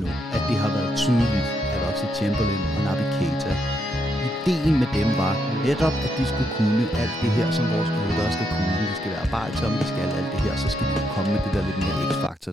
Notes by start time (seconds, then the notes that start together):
0.04 C#2 C#3 G#3 C#4 D#4
0.33 D#2 G#3 D#5
0.48 C#3
0.62 C#4
0.92 G#4
1.19 C#2 C#4 C#5
1.49 D#4
1.62 C#2
1.77 G#4
2.06 D#4
2.34 C#2 C#3 C#5
2.64 D#2 G#3
2.79 C#3
2.93 C#4
3.21 G#4
3.50 C#2 C#4 G#4
3.78 D#4
3.93 C#2
4.07 G#4
4.35 D#4
4.64 C#2 C#3 A3 C#4 E4
4.92 C#2 A3 C#5
5.06 C#3
5.21 B3
5.50 A4
5.79 C#2 B3 B4
6.09 E4
6.21 C#2
6.37 A4
6.66 E4
6.93 E2 E3 G#3 B3 B4
6.98 E4
7.22 G#2 E3
7.37 E3
7.53 B3
7.81 G#4
8.09 E2 B3 F#4
8.38 D#4
8.51 E2
8.67 G#4
8.95 D#4
9.24 C#2 C#3 G#3 C#4 D#4 C#5 D#5 G#5 D#6, kick, ride
9.52 D#2 G#3 D#5, snare, ride
9.68 C#3
9.81 C#4, snare, ride
10.09 G#4, ride
10.38 C#2 C#4 C#5, kick, ride
10.66 D#4, kick, ride
10.82 C#2
10.95 G#4, snare, ride
11.24 D#4, ride
11.39 kick
11.52 C#2 C#3, kick, ride
11.81 D#2 G#3 D#5, ride
11.96 C#3
12.09 C#4, snare, ride